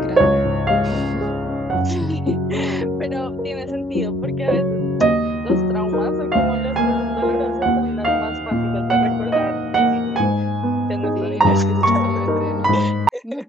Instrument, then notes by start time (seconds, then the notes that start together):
grand piano
Already playing: C2 C3 F#3 D#4 A4 D#5 F5
0.16 C#2 C#5
0.45 G#2
0.67 G#3 F5
0.94 C#4
1.21 G#4
1.45 C#4
1.70 F#2 F#5
2.01 C#3
2.27 F#3
2.53 C#4
2.81 A#4
3.10 C#4
3.39 A#4
3.68 C#4
3.95 F#3
4.23 C#3
4.48 F#3 C#5
4.79 C#3
5.00 D#2 D#5
5.50 F#3
5.93 D#4 A#4
6.32 D2 F5
6.76 A#3 G#5
7.22 F4 A#4
7.62 D#2 F#5
8.05 D#4 F5
8.51 A#2
8.90 A#3 F#5
9.32 D#4 D#5
9.74 A#3 F#5
10.16 G#2 G#5
10.63 B3
11.03 D#4 G#4
11.41 A#5
11.45 G2
11.83 A#3 C#6
12.28 D#4 A#4
12.64 B5
12.69 G#2